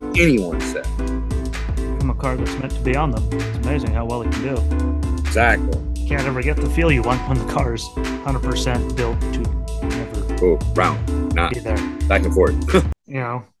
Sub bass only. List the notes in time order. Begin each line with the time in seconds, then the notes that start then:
0.14 A1
0.52 A1
0.84 A1
1.31 A1
1.45 A1
1.77 A1
2.38 A1
2.70 A1
3.17 A2
3.63 D2
3.87 D2
4.25 D2
4.56 D2
5.18 D2
5.49 B1
6.42 B1
6.89 F1
7.35 F1
7.59 A1
7.97 A1
8.28 A1
8.75 A1
8.90 A1
9.21 A1
9.83 A1
10.14 A1
10.61 A2
11.07 D2
11.31 D2
11.69 D2
12.00 D2
12.62 D2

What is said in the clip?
anyone says. Give him a car that's meant to be on them. It's amazing how well he can do. Exactly. You can't ever get the feel you want when the car is 100% built to never oh, round, not be there. Back and forth. you know,